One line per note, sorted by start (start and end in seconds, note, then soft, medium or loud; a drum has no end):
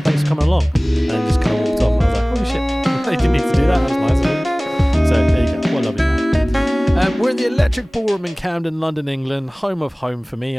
0.05 0.34 D3 loud
0.05 snare loud
0.05 closed hi-hat medium
0.26 closed hi-hat medium
0.40 0.69 D2 medium
0.40 closed hi-hat medium
0.60 closed hi-hat medium
0.73 1.04 C#2 loud
0.73 1.95 B3 medium
0.73 1.95 D#4 medium
0.73 1.96 E4 medium
0.73 0.83 G4 medium
0.73 kick loud
0.73 closed hi-hat loud
0.73 crash medium
0.83 2.00 G#4 medium
0.96 closed hi-hat soft
1.09 1.48 B3 medium
1.09 closed hi-hat medium
1.29 kick medium
1.29 closed hi-hat medium
1.44 2.00 G#3 medium
1.44 snare loud
1.44 closed hi-hat medium
1.66 closed hi-hat soft
1.80 2.80 A#1 medium
1.80 closed hi-hat medium
2.01 2.37 A#3 medium
2.01 kick medium
2.01 closed hi-hat soft
2.15 closed hi-hat medium
2.36 2.51 B3 medium
2.36 closed hi-hat soft
2.50 2.85 C#4 medium
2.50 closed hi-hat medium
2.69 closed hi-hat medium
2.84 3.06 C4 loud
2.84 snare loud
2.84 closed hi-hat medium
3.04 3.21 B3 medium
3.04 closed hi-hat medium
3.17 3.36 B1 medium
3.17 3.76 A#3 loud
3.17 3.49 B3 medium
3.17 3.49 D#4 medium
3.17 3.50 E4 medium
3.17 3.50 F#4 medium
3.17 closed hi-hat medium
3.39 closed hi-hat medium
3.52 3.83 A#1 loud
3.52 4.75 C#4 medium
3.52 4.75 F4 medium
3.52 4.76 G#4 medium
3.52 4.74 C5 medium
3.52 kick loud
3.52 closed hi-hat loud
3.75 3.89 C4 loud
3.75 snare soft
3.75 closed hi-hat soft
3.88 4.22 C#4 medium
3.88 closed hi-hat medium
4.08 kick medium
4.08 closed hi-hat medium
4.23 4.43 D#4 loud
4.23 snare loud
4.23 closed hi-hat medium
4.45 4.61 F4 loud
4.45 closed hi-hat medium
4.59 4.96 C#4 medium
4.59 closed hi-hat medium
4.79 kick medium
4.79 closed hi-hat soft
4.91 5.51 D#2 loud
4.91 5.84 A#3 medium
4.91 5.84 C#4 medium
4.91 5.73 D#4 loud
4.91 5.86 G4 medium
4.91 5.85 E5 medium
4.91 closed hi-hat medium
5.14 closed hi-hat soft
5.28 kick medium
5.28 closed hi-hat medium
5.47 closed hi-hat medium
5.63 snare loud
5.63 closed hi-hat medium
5.83 closed hi-hat medium
5.96 6.15 C#2 medium
5.96 6.28 A#3 medium
5.96 6.28 C#4 medium
5.96 6.29 E4 medium
5.96 6.31 E4 loud
5.96 6.29 G4 medium
5.96 closed hi-hat medium
6.18 closed hi-hat medium
6.31 6.62 G#1 loud
6.31 7.53 A#3 medium
6.31 7.54 B3 medium
6.31 7.54 D#4 medium
6.31 6.43 D#4 loud
6.31 7.55 F#4 medium
6.31 kick loud
6.31 closed hi-hat loud
6.54 7.19 C#4 loud
6.54 closed hi-hat soft
6.67 closed hi-hat medium
6.87 kick medium
6.87 closed hi-hat medium
7.02 snare medium
7.02 closed hi-hat medium
7.24 closed hi-hat medium
7.38 closed hi-hat medium
7.58 kick medium
7.58 closed hi-hat soft
7.73 closed hi-hat medium
7.94 closed hi-hat soft
8.08 closed hi-hat medium
8.27 closed hi-hat medium